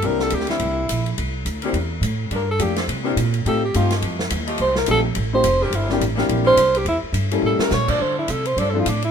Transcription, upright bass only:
X:1
M:4/4
L:1/8
Q:"Swing" 1/4=211
K:Cmix
V:1 name="Upright bass" clef=bass
C,,2 D,,2 C,,2 B,,,2 | C,,2 D,,2 E,,2 A,,2 | G,,2 F,,2 C,2 B,,2 | A,,2 G,,2 F,,2 _E,,2 |
C,,2 B,,,2 A,,,2 F,,,2 | G,,,2 A,,,2 B,,,2 C,,2 | E,, z G,,2 A,, z B,,2 | D,2 C,2 G,,2 A,,2 |]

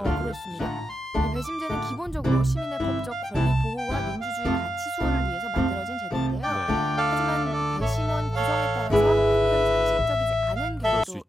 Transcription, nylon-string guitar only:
X:1
M:4/4
L:1/8
Q:1/4=109
K:F
V:1 name="Nylon-string guitar"
[D,A,DF] z [D,A,DF] z [D,A,DF] z [D,A,DF] z | [C,E,G,CE] z [C,E,G,CE] z [C,E,G,CE] z [C,E,G,CE] z | [C,F,A,CF] z [C,F,A,CF] z [C,F,A,CF] z [C,F,A,CF] z | [K:Aphr] [D,A,DF]4 z4 |
[D,^G,=B,E^G]4 z4 |]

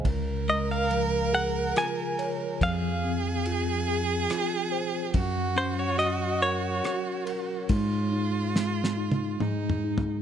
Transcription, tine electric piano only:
X:1
M:3/4
L:1/8
Q:1/4=70
K:Db
V:1 name="Tine electric piano"
D, A, F, A F d | F, C F A F c | G, D G B G B | A, E A, E A, E |]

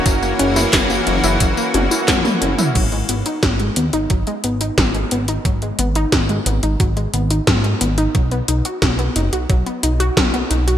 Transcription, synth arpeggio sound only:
X:1
M:4/4
L:1/16
Q:1/4=89
K:G#m
V:1 name="Synth arpeggio sound"
F, A, C E F, A, C E F, A, C E F, A, C E | F, G, B, D F, G, B, D F, G, B, D F, G, B, D | F, G, B, D F, G, B, D F, G, B, D F, G, B, D | F, B, D F F, B, D F F, B, D F F, B, D F |]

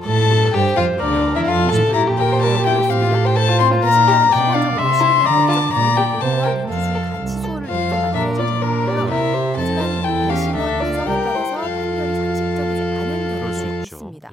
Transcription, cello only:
X:1
M:2/4
L:1/16
Q:1/4=126
K:F
V:1 name="Cello" clef=bass
A,,4 G,,2 F,,2 | D,,3 E,, F,,2 A,,2 | B,,8 | A,,8 |
B,,4 =B,,4 | C,4 D,4 | B,,4 C,4 | F,,4 C,,4 |
F,,4 B,,4- | B,,4 C,4 | F,,4 E,,4 | D,,4 C,,2 z2 |
F,,8- | F,,8 |]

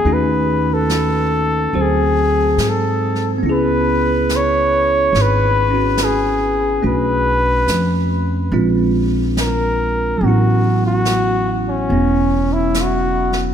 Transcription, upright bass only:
X:1
M:4/4
L:1/8
Q:"Swing" 1/4=71
K:A
V:1 name="Upright bass" clef=bass
^D,,4 =D,,2 G,,2 | C,,4 G,,,4 | B,,,2 =F,,2 _B,,,4 | A,,,4 E,,,4 |]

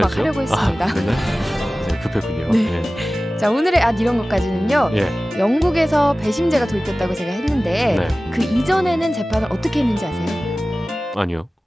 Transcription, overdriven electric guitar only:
X:1
M:6/8
L:1/8
Q:3/8=65
K:Aphr
V:1 name="Overdriven electric guitar"
A2 G2 d c | e d c3 B | A2 G d c e | d c c A B A |
A2 G d c e | d B A A B c |]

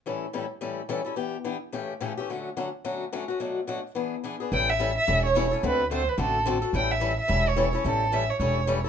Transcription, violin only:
X:1
M:4/4
L:1/8
Q:"Swing" 1/4=216
K:Amix
V:1 name="Violin"
z8 | z8 | z8 | z8 |
g e2 e2 c2 z | B2 =c B A3 z | g e2 e2 c2 z | A2 e c c3 z |]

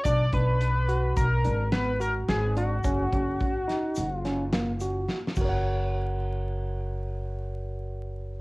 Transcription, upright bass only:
X:1
M:5/4
L:1/8
Q:1/4=107
K:F#
V:1 name="Upright bass" clef=bass
B,,, B,,,3 B,,, G,,,3 G,,,2 | F,,, F,,, z2 F,,,4 z F,,,- | F,,,8- F,,,2 |]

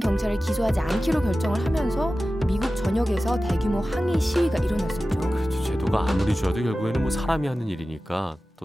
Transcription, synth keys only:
X:1
M:4/4
L:1/8
Q:1/4=139
K:Ephr
V:1 name="Synth keys"
[DEG]8 | [A,FG]4- [A,FG] [A,FA]3 | [CDF]6- [CDF] [CDF] | [CDE]8 |
[G,DE] z6 z |]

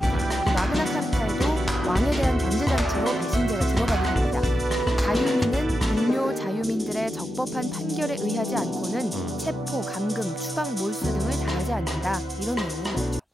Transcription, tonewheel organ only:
X:1
M:4/4
L:1/16
Q:"Swing 16ths" 1/4=109
K:Em
V:1 name="Tonewheel organ"
[EGBd]3 [EFBd] z2 [EFBd] z [EFBd]3 [EFBd] z2 [EFBd] z | [Fce]3 [Fce] z2 [Fce] z [Fce]3 [Fce] z2 [ABd] z | [ABd]3 [ABd] z2 [ABd] z [ABd]3 [ABd] z4 | z16 |
z16 | z16 |]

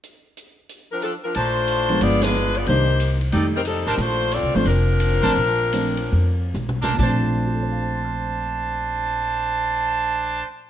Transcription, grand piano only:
X:1
M:4/4
L:1/8
Q:"Swing" 1/4=177
K:Bb
V:1 name="Grand piano"
z8 | z8 | z8 | z8 |
z8 | z2 [FAcfac'f']6- | [FAcfac'f']8 |]
V:2 name="Grand piano"
z8 | z3 [F,_A,_CD]3 z2 | [E,G,B,D] z3 [E,G,A,E] z3 | z3 [F,A,CD] z3 [F,A,CD] |
z2 [F,A,CD] z4 z | [B,,F,A,CD]8- | [B,,F,A,CD]8 |]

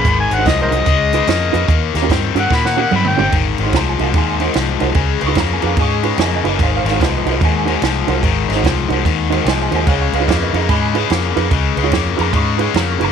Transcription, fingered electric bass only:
X:1
M:4/4
L:1/8
Q:"Swing" 1/4=146
K:Abmix
V:1 name="Fingered electric bass" clef=bass
A,,, A,,, C,, C,, D,,2 F,, F,, | E,, E,, =G,, G,, B,,2 G,, =G,,, | A,,, A,,, C,, C,, E,,2 C,, C,, | D,, D,, F,, F,, A,,2 F,, G,,, |
A,,, A,,, C,, C,, E,,2 C,, C,, | A,,, A,,, C,, C,, E,,2 C,, E,, | D,, D,, F,, F,, A,,2 F,, F,, | D,, D,, F,, F,, A,,2 F,, G,,, |]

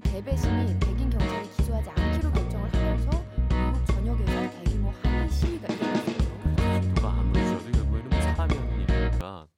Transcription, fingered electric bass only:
X:1
M:4/4
L:1/16
Q:"Swing 16ths" 1/4=78
K:Ebm
V:1 name="Fingered electric bass" clef=bass
z E,, G,,2 B,,,2 z2 D,, z E,, E,, B,,,2 B,,,2 | z =B,,, B,,,2 _B,,,2 z2 A,,, z C,, D,, z4 | z E,, G,,2 B,,,2 z2 D,, z E,, E,, B,,,2 B,,,2 |]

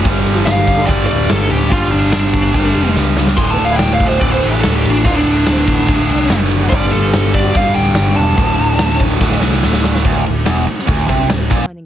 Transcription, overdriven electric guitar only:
X:1
M:4/4
L:1/8
Q:1/4=144
K:Dm
V:1 name="Overdriven electric guitar" clef=bass
[G,,D,G,]4 [G,,D,G,]4 | [G,,D,G,]4 [G,,D,G,]4 | [D,,A,,D,]4 [D,,A,,D,]4 | [D,,A,,D,]4 [D,,A,,D,]4 |
[G,,D,G,]4 [G,,D,G,]4 | [D,,A,,D,]4 [D,,A,,D,]4 | D,, D,, E,, z D,, C, D,, B,, |]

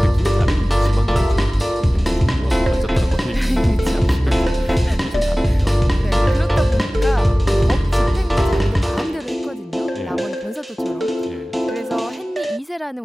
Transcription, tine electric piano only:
X:1
M:4/4
L:1/16
Q:"Swing 16ths" 1/4=133
K:Cmix
V:1 name="Tine electric piano"
z2 [FABd] z3 [FABd] z2 [FABd] [FABe] z3 [FABd] z | z2 [CEFA] z3 [CEFA] z2 [CEFA] z4 z [CEFA] | z2 [CEFA] z3 [CEFA] z2 [CEFA] z4 z [CEFA] | z2 [FABd] z3 [FABd] z2 [FABd] z4 z [FABd] |
z2 [FABd] z3 [FABd] z2 [FABd] [FABe] z3 [FABd] z | z2 [CEFA] z3 [CEFA] z2 [CEFA] z4 z [CEFA] | z2 [CEFA] z3 [CEFA] z2 [CEFA] z6 |]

